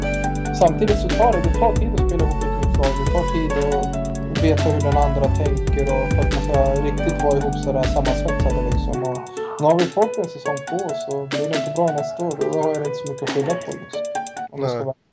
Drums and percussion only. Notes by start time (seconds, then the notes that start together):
0.02 closed hi-hat
0.14 closed hi-hat
0.24 closed hi-hat
0.35 closed hi-hat
0.46 closed hi-hat
0.57 closed hi-hat
0.67 closed hi-hat
0.89 kick, snare, clap, open hi-hat
1.01 closed hi-hat
1.11 snare, clap, closed hi-hat
1.22 closed hi-hat
1.33 closed hi-hat
1.44 kick, closed hi-hat
1.54 closed hi-hat
1.76 kick, closed hi-hat
1.98 kick, closed hi-hat
2.09 closed hi-hat
2.19 kick, closed hi-hat
2.31 closed hi-hat
2.41 closed hi-hat
2.63 kick, closed hi-hat
2.74 kick, closed hi-hat
2.85 snare, clap, closed hi-hat
2.96 closed hi-hat
3.06 kick, closed hi-hat
3.18 closed hi-hat
3.28 closed hi-hat
3.50 closed hi-hat
3.62 closed hi-hat
3.72 closed hi-hat
3.83 closed hi-hat
3.93 closed hi-hat
4.05 closed hi-hat
4.15 closed hi-hat
4.37 kick, snare, clap, open hi-hat
4.48 closed hi-hat
4.59 snare, clap, closed hi-hat
4.70 closed hi-hat
4.80 closed hi-hat
4.92 kick, closed hi-hat
5.02 closed hi-hat
5.24 kick, closed hi-hat
5.35 closed hi-hat
5.46 kick, closed hi-hat
5.57 closed hi-hat
5.67 kick, closed hi-hat
5.79 closed hi-hat
5.89 closed hi-hat
6.11 kick, closed hi-hat
6.22 kick, closed hi-hat
6.32 snare, clap, closed hi-hat
6.44 closed hi-hat
6.54 kick, closed hi-hat
6.66 closed hi-hat
6.76 closed hi-hat
6.98 closed hi-hat
7.09 closed hi-hat
7.19 closed hi-hat
7.31 closed hi-hat
7.41 closed hi-hat
7.53 closed hi-hat
7.63 closed hi-hat
7.85 kick, snare, clap, open hi-hat
7.96 closed hi-hat
8.06 snare, clap, closed hi-hat
8.18 closed hi-hat
8.28 closed hi-hat
8.40 kick, closed hi-hat
8.50 closed hi-hat
8.72 kick, closed hi-hat
8.93 closed hi-hat
9.05 closed hi-hat
9.15 closed hi-hat
9.27 closed hi-hat
9.37 closed hi-hat
9.59 closed hi-hat
9.70 closed hi-hat
9.80 snare, clap, closed hi-hat
9.92 closed hi-hat
10.02 closed hi-hat
10.14 closed hi-hat
10.24 closed hi-hat
10.46 closed hi-hat
10.57 closed hi-hat
10.67 closed hi-hat
10.79 closed hi-hat
10.89 closed hi-hat
11.01 closed hi-hat
11.11 closed hi-hat
11.32 snare, clap, open hi-hat
11.44 closed hi-hat
11.54 snare, clap, closed hi-hat
11.66 closed hi-hat
11.76 closed hi-hat
11.88 closed hi-hat
11.98 closed hi-hat
12.20 closed hi-hat
12.31 closed hi-hat
12.41 closed hi-hat
12.53 closed hi-hat
12.63 closed hi-hat
12.75 closed hi-hat
12.85 closed hi-hat
13.07 closed hi-hat
13.18 closed hi-hat
13.28 snare, clap, closed hi-hat
13.40 closed hi-hat
13.50 closed hi-hat
13.61 closed hi-hat
13.72 closed hi-hat
13.93 closed hi-hat
14.05 closed hi-hat
14.15 closed hi-hat
14.27 closed hi-hat
14.37 closed hi-hat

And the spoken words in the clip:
samtidigt så tar det, det tar tid att spela ihop ett nytt lag. Det tar tid att veta hur den andra tänker och för att man ska riktigt vara ihop sådär sammansvetsade liksom. Och nu har vi fått en säsong på oss och blir det inte bra nästa år då har jag inte så mycket att skylla på liksom. Om det ska vara